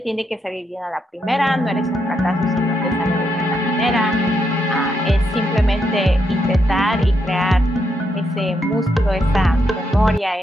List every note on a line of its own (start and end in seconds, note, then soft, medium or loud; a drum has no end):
1.22 7.96 F#3 medium
1.22 1.35 F#3 medium
1.22 7.96 C#4 medium
1.22 7.96 G#4 medium
1.22 7.96 A4 medium
1.47 1.59 E3 medium
1.47 muted conga soft
1.71 1.84 B3 medium
1.85 muted conga soft
1.95 2.09 F#3 medium
1.95 high conga medium
2.19 2.32 F#3 medium
2.19 muted conga soft
2.19 low conga loud
2.34 2.43 E3 medium
2.43 high conga medium
2.57 2.67 E3 medium
2.57 muted conga soft
2.57 high conga loud
2.82 2.91 C#4 medium
2.92 muted conga medium
2.92 high conga medium
3.06 3.15 E3 medium
3.06 high conga medium
3.06 low conga loud
3.16 3.29 F#3 medium
3.40 3.53 E3 medium
3.40 muted conga soft
3.55 high conga medium
3.64 3.77 B3 medium
3.79 muted conga soft
3.89 4.02 F#3 medium
3.89 high conga medium
4.13 4.26 F#3 medium
4.13 muted conga soft
4.13 high conga medium
4.27 4.37 E3 medium
4.27 high conga loud
4.51 4.60 E3 medium
4.51 muted conga soft
4.75 4.84 C#4 medium
4.86 muted conga soft
5.00 5.09 E3 medium
5.09 5.22 F#3 medium
5.09 kick loud
5.34 5.47 E3 medium
5.34 muted conga soft
5.58 5.71 B3 medium
5.58 kick loud
5.72 muted conga soft
5.82 5.96 F#3 medium
5.82 high conga medium
6.06 6.19 F#3 medium
6.06 kick loud
6.06 muted conga soft
6.06 low conga medium
6.20 6.30 E3 medium
6.30 high conga loud
6.44 6.54 E3 medium
6.44 muted conga soft
6.44 high conga loud
6.55 kick loud
6.69 6.78 C#4 medium
6.78 muted conga soft
6.78 high conga loud
6.93 7.02 E3 medium
6.93 high conga medium
6.93 low conga medium
7.03 7.16 F#3 medium
7.03 kick loud
7.27 7.40 E3 medium
7.27 muted conga soft
7.41 high conga medium
7.51 7.64 B3 medium
7.51 kick loud
7.65 muted conga soft
7.76 7.89 F#3 medium
7.76 high conga medium
8.00 8.13 F#3 medium
8.14 8.24 E3 medium
8.39 8.47 E3 medium
8.48 high tom medium
8.62 8.71 C#4 medium
8.62 high tom medium
8.72 mid tom medium
8.87 8.96 E3 medium
8.87 mid tom medium
8.97 9.10 F#3 medium
8.97 10.18 F#3 medium
8.97 10.18 C#4 medium
8.97 10.18 G#4 medium
8.97 10.18 A4 medium
8.97 kick loud
8.97 cross-stick medium
9.21 9.56 F#1 loud
9.21 9.34 E3 medium
9.21 muted conga medium
9.35 cross-stick medium
9.35 low conga loud
9.45 9.58 B3 medium
9.45 kick loud
9.45 high conga medium
9.59 9.68 F#1 loud
9.59 muted conga soft
9.69 9.83 F#3 medium
9.69 cross-stick medium
9.93 10.18 F#1 loud
9.93 10.06 F#3 medium
9.93 kick loud
9.93 muted conga soft
9.93 high conga medium
9.93 low conga medium
10.08 10.17 E3 medium
10.08 cross-stick medium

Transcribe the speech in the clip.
tiene que salir bien a la primera, no eres un fracaso si no te sale de cierta manera. Ah, es simplemente intentar y crear ese músculo, esa memoria,